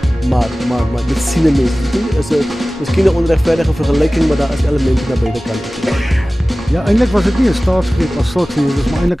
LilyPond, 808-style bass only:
\new Staff \with { instrumentName = "808-style bass" } { \clef bass \time 4/4 \key bes \minor \tempo 4 = 158 bes,,4 r4 bes,,2 | bes,,4 r2 r8 ees,8 | bes,,4 r4 bes,,2 | bes,,4 r2 r8 bes,,8 |
bes,,4 r4 bes,,2 | bes,,4 r2 f,,8 f,,8 | }